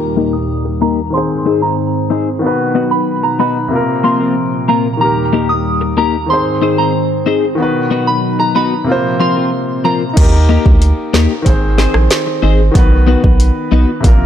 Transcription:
Already playing: D#2 A#2 D#3 G3 A#3 G4 A#4
0.17 A#3 D#4 G4 A#4
0.33 D#6
0.65 muted clean electric guitar stroke
0.81 A#3 D#4 G4 A#4 A#5
1.10 G#2 D#3 C4 C6
1.15 G#4 C5
1.46 C4 D#4 G#4 C5
1.62 C4 D#4 G#4 C5 A#5
2.10 C4 D#4 G#4 C5
2.39 B2 D#3 F#3 B3 D#4
2.44 F#4 B4
2.75 B3 D#4 F#4 B4
2.91 B5
3.23 A#5, muted clean electric guitar stroke
3.39 B3 D#4 F#4 B4 B5
3.68 A#2 C3 F3 A#3 C4
3.73 F4 A#4
4.04 A#3 C4 F4 A#4 C6
4.20 A#3 C4 F4 A#4
4.68 A#3 C4 F4 A#4 A#5
4.97 D#2 D#3 G3 A#3 A#5
5.02 G4 A#4
5.33 A#3 D#4 G4 A#4
5.49 D#6
5.81 muted clean electric guitar stroke
5.97 A#3 D#4 G4 A#4 A#5
6.26 G#2 D#3 C4 C6
6.31 G#4 C5
6.62 C4 D#4 G#4 C5
6.78 C4 D#4 G#4 C5 A#5
7.26 C4 D#4 G#4 C5
7.55 B2 D#3 F#3 B3 D#4
7.60 F#4 B4
7.91 B3 D#4 F#4 B4
8.07 B5
8.39 A#5, muted clean electric guitar stroke
8.55 B3 D#4 F#4 B4 B5
8.84 A#2 C3 F3 A#3 C4
8.89 F4 C5
9.20 F3 C4 F4 A#4 C6
9.36 F3 C4 F4 A#4
9.84 F3 C4 F4 A#4 A#5
10.13 D#2 A#3 D#4, kick, closed hi-hat, crash
10.18 G4 A#4
10.49 A#3 D#4 G4 A#4
10.66 D2, kick
10.82 closed hi-hat
11.13 D#2 A#3 D#4 G4 A#4, snare
11.42 G#1 D#3 C4, kick, closed hi-hat
11.47 G#4 C5
11.78 C4 D#4 G#4 C5, snare
11.94 A#1, cross-stick
12.11 snare, closed hi-hat
12.26 muted clean electric guitar stroke
12.42 G#1 C4 D#4 G#4 C5
12.71 B1 D#3 B3, kick, closed hi-hat
12.76 F#4 B4
13.07 B3 D#4 F#4 B4
13.24 B1, kick
13.40 closed hi-hat
13.71 B1 B3 D#4 F#4 B4
14.00 A#1 C3 A#3, kick, closed hi-hat
14.05 F4 A#4

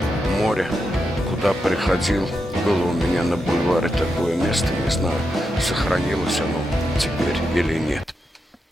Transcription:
0.01 B1 B2 F#3 B3 D4 F#4 A4 B4 D5, floor tom, shaker
0.13 floor tom, shaker
0.24 B1 B2 F#3 B3 F#4 B4 D5, kick, open hi-hat
0.47 F#4 B4 D5, muted overdriven electric guitar stroke, muted distorted electric guitar stroke, muted picked electric bass stroke, open hi-hat
0.70 B1 B2 F#3 F#4 B4 D5, snare, open hi-hat
0.93 E2 E3 B3 E4 F#4 B4 D5, kick, open hi-hat
1.17 B1 B2 F#3 F#4 B4 D5, kick, open hi-hat
1.39 B1 B2 F#3 B3 F#4 B4 D5, open hi-hat
1.62 F#4 B4 D5, muted overdriven electric guitar stroke, muted picked electric bass stroke, muted distorted electric guitar stroke, snare, open hi-hat
1.76 snare
1.86 F2 F3 C4 F4 F#4 B4 D5, kick, open hi-hat
2.07 F#4 B4 D5, muted overdriven electric guitar stroke, muted distorted electric guitar stroke, muted picked electric bass stroke, kick, open hi-hat
2.31 F#4 B4 D5, open hi-hat
2.54 F#2 F#3 C#4 F#4 B4 D5, snare, open hi-hat
2.77 B1 B2 F#3 F#4 B4 D5, open hi-hat
3.00 B1 B2 F#3 B3 F#4 B4 D5, kick, open hi-hat
3.24 B1 B2 F#3 F#4 B4 D5, open hi-hat
3.47 D2 D3 A3 D4 F#4 B4 D5, snare, open hi-hat
3.69 B1 B2 F#3 F#4 B4 D5, open hi-hat
3.92 E1 E2 B2 E3 E4 B4 E5, kick, open hi-hat
4.16 E4 B4 E5, muted distorted electric guitar stroke, muted overdriven electric guitar stroke, muted picked electric bass stroke, open hi-hat
4.40 E1 E2 B2 E4 B4 E5, snare, open hi-hat
4.63 A1 A2 E3 A3 E4 B4 E5, kick, open hi-hat
4.86 E1 E2 B2 E4 B4 E5, kick, open hi-hat
5.09 E1 E2 B2 E3 E4 B4 E5, open hi-hat
5.31 E4 B4 E5, muted overdriven electric guitar stroke, muted distorted electric guitar stroke, muted picked electric bass stroke, snare, open hi-hat
5.47 snare
5.56 A#1 A#2 F3 A#3 E4 B4 E5, kick, open hi-hat
5.79 D2 D3 A3 D4 A4 D5, kick, open hi-hat
6.03 D4 A4 D5, open hi-hat
6.25 D4 A4 D5, snare, open hi-hat
6.49 D4 A4 D5 F#5, open hi-hat
6.71 E1 E2 B2 E3 E4 B4 E5 G5, kick, open hi-hat
6.95 D2 D3 A3 D4 E4 B4 E5 A5, kick, open hi-hat
7.18 E1 E2 B2 E3 E4 B4 E5 B5, snare, open hi-hat
7.32 snare
7.41 E4 B4 G5, open hi-hat
7.65 A1, kick, crash
7.87 F#2 C#4, kick

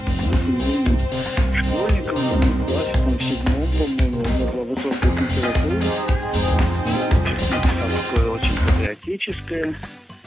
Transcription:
Already playing: C4 C5
0.07 F1, kick, open hi-hat, cabasa
0.22 F2, closed hi-hat, cabasa
0.33 kick, snare, closed hi-hat, cabasa
0.48 cabasa
0.59 C2, open hi-hat, cabasa
0.74 closed hi-hat, cabasa
0.85 C2 D#4 G4 A#4 C5, kick, closed hi-hat, cabasa
0.99 closed hi-hat, cabasa
1.11 C3, open hi-hat, cabasa
1.26 cabasa
1.37 C2, kick, snare, closed hi-hat, cabasa
1.52 cabasa
1.63 D#4 G4 A#4 C5, open hi-hat, cabasa
1.78 closed hi-hat, cabasa
1.89 D#4 G4 A#4 C5, kick, closed hi-hat, cabasa
2.04 D#4 G4 A#4 C5, closed hi-hat, cabasa
2.16 C3, open hi-hat, cabasa
2.30 C2, closed hi-hat, cabasa
2.42 kick, snare, closed hi-hat, cabasa
2.56 cabasa
2.68 F2, open hi-hat, cabasa
2.83 closed hi-hat, cabasa
2.94 C2 D#4 G4 A#4 C5, kick, closed hi-hat, cabasa
3.09 closed hi-hat, cabasa
3.20 C3, open hi-hat, cabasa
3.34 C2, closed hi-hat, cabasa
3.45 C2, kick, snare, closed hi-hat, cabasa
3.61 open hi-hat, cabasa
3.72 D#4 G4 A#4 C5, open hi-hat, cabasa
3.87 closed hi-hat, cabasa
3.98 kick, closed hi-hat, cabasa
4.12 C3, closed hi-hat, cabasa
4.24 C2 D#4 G4 A#4 D#5, kick, snare, open hi-hat, cabasa
4.39 A#1 D#4 G4 A#4 C5, closed hi-hat, cabasa
4.77 snare
4.91 snare
5.02 F2 C4 D#4 G4 G#4 C5, muted clean electric guitar stroke, kick, closed hi-hat, crash, cabasa
5.17 finger snap, muted clean electric guitar stroke, cabasa
5.29 F1, muted clean electric guitar stroke, open hi-hat, cabasa
5.43 F4 G4 G#4 D#5, finger snap, closed hi-hat, cabasa
5.55 F2, kick, snare, closed hi-hat, cabasa
5.69 F4, closed hi-hat, cabasa
5.81 D#4 F4 G4 G#4 C5, muted clean electric guitar stroke, open hi-hat, cabasa
5.95 muted clean electric guitar stroke, closed hi-hat, cabasa
6.07 D#4 G4 G#4 C5, muted clean electric guitar stroke, kick, closed hi-hat, cabasa
6.21 D#4 G#4 C5 G5, cabasa
6.33 F1, open hi-hat, cabasa
6.48 F2, closed hi-hat, cabasa
6.59 muted clean electric guitar stroke, kick, snare, closed hi-hat, cabasa
6.73 muted clean electric guitar stroke, closed hi-hat, cabasa
6.85 A#2 F4, open hi-hat, cabasa
7.00 muted clean electric guitar stroke, closed hi-hat, cabasa
7.11 F2 D#4 G4 G#4 C5, muted clean electric guitar stroke, kick, closed hi-hat, cabasa
7.25 finger snap, muted clean electric guitar stroke, closed hi-hat, cabasa
7.37 F1, muted clean electric guitar stroke, open hi-hat, cabasa
7.52 F2 F4 G4 G#4 D#5, finger snap, closed hi-hat, cabasa
7.63 F2, kick, snare, closed hi-hat, cabasa
7.78 F4, open hi-hat, cabasa
7.89 D#4 G4 G#4 C5, muted clean electric guitar stroke, open hi-hat, cabasa
8.04 muted clean electric guitar stroke, closed hi-hat, cabasa
8.15 muted clean electric guitar stroke, kick, closed hi-hat, cabasa
8.30 cabasa
8.42 F1, kick, snare, open hi-hat, cabasa
8.57 F2, finger snap, closed hi-hat, cabasa
8.68 muted clean electric guitar stroke, kick, snare, closed hi-hat, cabasa
8.82 muted clean electric guitar stroke, closed hi-hat, cabasa

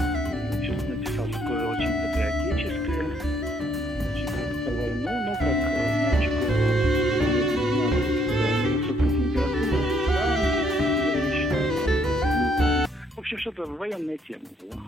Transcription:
Already playing: D2 F#5
0.15 C4 E5
0.32 A1 C4 D5
0.50 D4, frame drum
0.69 D2 F#4, frame drum
0.87 D4, frame drum
1.05 A1 F#4
1.23 E4, frame drum
1.34 G5
1.41 D2 D4 F#5
1.60 F#4, frame drum
1.78 D2 D4 E5, frame drum
2.14 D2 C4
2.33 D4, frame drum
2.50 D2 E4 D5, frame drum
2.68 D4 C5, frame drum
2.87 D2 F#4 B4
3.06 E4, frame drum
3.14 C5
3.23 D2 D4 D5
3.42 F#4 E5, frame drum
3.59 D2 D4 D5, frame drum
3.77 C4
3.95 A1 C4, frame drum
4.13 D4
4.32 D2 F#4, frame drum
4.50 D4
4.68 A1 F#4, frame drum
4.86 E4, frame drum
5.06 F#5
5.40 D2 C4 D4 E5, frame drum
5.58 C4
5.76 A1 C4 D4
5.94 D4, frame drum
6.11 D2 F#4 D5, frame drum
6.30 D4 D5, frame drum
6.48 A1 F#4 C5
6.65 E4, frame drum
6.83 D2 D4
7.01 F#4, frame drum
7.19 D2 D4 D5, frame drum
7.38 C4
7.55 A1 C4 B4
7.73 D4
7.91 D2 F#4 C5, frame drum
8.09 D4, frame drum
8.27 A1 F#4 A4
8.45 E4, frame drum
8.63 D2 D4 G4
8.82 F#4, frame drum
8.99 D2 D4 G4, frame drum
9.18 C4
9.36 D2 C4 B4
9.53 D4 A4, frame drum
9.71 D2 F#4 B4, frame drum
9.90 E4, frame drum
10.06 D2 F#4 F#5
10.26 E4, frame drum
10.36 E5
10.42 D2 D4
10.61 F#4 D5, frame drum
10.79 D2 D4 E5, frame drum
10.96 C4, frame drum
11.14 D2 C4 D5
11.32 D4
11.51 D2 F#4 C5, frame drum
11.69 E4 B4
11.86 D2 F#4 A4
12.04 E4 B4, frame drum
12.22 D2 D4 G5
12.41 F#4, frame drum
12.58 D2 D4 A4 F#5, frame drum
12.76 C4

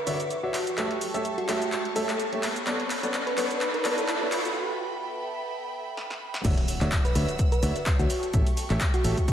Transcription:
Already playing: B4 E5 F#5 C#6 D6, riser
0.07 D3 F#4 C#5 D5 E5, open hi-hat, shaker
0.20 closed hi-hat, shaker
0.30 closed hi-hat, shaker
0.43 F#4 C#5 D5 E5
0.54 G4 A5, clap, open hi-hat, shaker
0.67 closed hi-hat, shaker
0.78 A3 G4 A4 C#5 E5, clap, closed hi-hat, shaker
0.91 closed hi-hat
1.01 open hi-hat, shaker
1.14 A3 G4 A4 C#5 E5, closed hi-hat, shaker
1.25 closed hi-hat, shaker
1.38 F#4, closed hi-hat
1.48 A3 G4 A4 C#5 E5, clap, open hi-hat, shaker
1.62 closed hi-hat, shaker
1.72 clap, closed hi-hat, shaker
1.85 closed hi-hat
1.96 A3 G4 A4 C#5 E5, open hi-hat, shaker
2.09 clap, closed hi-hat, shaker
2.20 closed hi-hat, shaker
2.33 A3 G4 A4 C#5 E5, closed hi-hat
2.43 clap, open hi-hat, shaker
2.56 closed hi-hat, shaker
2.67 B3 A4 B4 C#5 D5 B5, clap, closed hi-hat, shaker
2.80 closed hi-hat
2.90 clap, open hi-hat, shaker
3.03 B3 A4 B4 C#5 D5, closed hi-hat, shaker
3.14 clap, closed hi-hat, shaker
3.27 B4, closed hi-hat
3.37 B3 A4 B4 C#5 D5, clap, open hi-hat, shaker
3.51 closed hi-hat, shaker
3.61 clap, closed hi-hat, shaker
3.74 B4, closed hi-hat
3.85 B3 A4 B4 C#5 D5, clap, open hi-hat, shaker
3.97 A4, closed hi-hat, shaker
4.08 clap, closed hi-hat, shaker
4.21 B3 A4 B4 C#5 D5
4.32 clap, open hi-hat, shaker
4.45 closed hi-hat, shaker
4.56 B3 E5 G5
5.97 snare
6.10 snare
6.34 snare
6.44 D2 D3 F#4 C#5 D5 E5 F#5 E6, kick, closed hi-hat, crash, impact, shaker
6.58 snare, closed hi-hat
6.68 open hi-hat, shaker
6.81 D2 D3 F#4 C#5 D5 E5, snare, clap, closed hi-hat, shaker
6.92 kick, snare, clap, closed hi-hat, shaker
7.05 B4, snare, closed hi-hat, shaker
7.15 D2 D3 F#4 B4 C#5 D5 E5, open hi-hat, shaker
7.29 closed hi-hat, shaker
7.39 kick, closed hi-hat, shaker
7.52 B4, closed hi-hat, shaker
7.63 D2 D3 F#4 C#5 D5 E5, open hi-hat, shaker
7.76 snare, closed hi-hat, shaker
7.86 kick, snare, clap, closed hi-hat, shaker
7.99 D2 F#4 C#5 D5 E5, snare, shaker
8.10 A4 G5 C#6, open hi-hat, shaker
8.23 snare, closed hi-hat, shaker
8.34 A1 A3 G4 A4 C#5 E5, kick, closed hi-hat, shaker
8.47 closed hi-hat, shaker
8.57 snare, open hi-hat, shaker
8.70 A1 A3 G4 A4 C#5 E5, snare, clap, closed hi-hat, shaker
8.81 kick, snare, clap, closed hi-hat, shaker
8.94 F#4, snare, closed hi-hat, shaker
9.04 A1 A3 G4 A4 C#5 E5, open hi-hat, shaker
9.17 kick, closed hi-hat, shaker
9.28 kick, closed hi-hat, shaker

